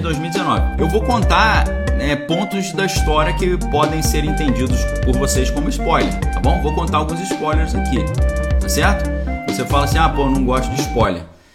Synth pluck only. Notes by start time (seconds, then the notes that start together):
Already playing: C3 D#3 G3
0.13 C4
0.35 D4
0.56 C4
0.79 G3
1.01 D#3
1.22 C3
1.44 D#3
1.66 G3
1.87 C4
2.09 D4
2.31 C4
2.52 G3
2.74 D#3
2.96 G2
3.18 D3
3.40 G3
3.61 A#3
3.83 D4
4.04 A#3
4.27 G3
4.48 D3
4.70 G2
4.92 D3
5.13 G3
5.35 A#3
5.57 D4
5.79 A#3
6.01 G3
6.22 D3
6.43 C3
6.66 D#3
6.88 G3
7.09 C4
7.31 D4
7.52 C4
7.75 G3
7.97 D#3
8.18 C3
8.40 D#3
8.62 G3
8.83 C4
9.05 D4
9.27 C4
9.48 G3
9.70 D#3
9.92 G2
10.13 D3
10.35 G3
10.57 A#3
10.79 D4
11.00 A#3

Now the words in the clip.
2019. Eu vou contar é, pontos da história que podem ser entendidos por vocês como spoiler, tá bom? Vou contar alguns spoilers aqui, tá certo? Você fala assim, ah, pô, não gosto de spoiler.